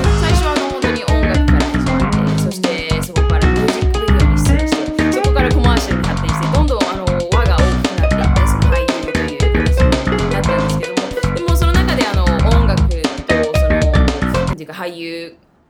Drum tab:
CC |x---------------|----------------|----------------|----------------|
HH |x-xxxxxxx-xxxxxx|x-xxxxxxx-xxxxxx|x-xxxxxxx-xxxxxx|xxxxx-xxxxoxxxxx|
SD |----o-o-----o-o-|-o--o-----ooo---|----o-o-----o-o-|-o--o-----ooo---|
BD |o-o-----o-oo----|--------ooo--o-o|o-o-----o-oo----|--o-----ooo--o-o|

CC |----------------|----------------|----------------|
HH |x-xxxxxxx-xxxxxx|x-xxxxxxx-xxxxxx|x-xxxxxxx-xxxxxx|
SD |----o-o-----o-o-|-o--o-----ooo---|----o-o-----o-o-|
BD |o-o-----o-oo----|--------ooo--o-o|o-o-----o-oo----|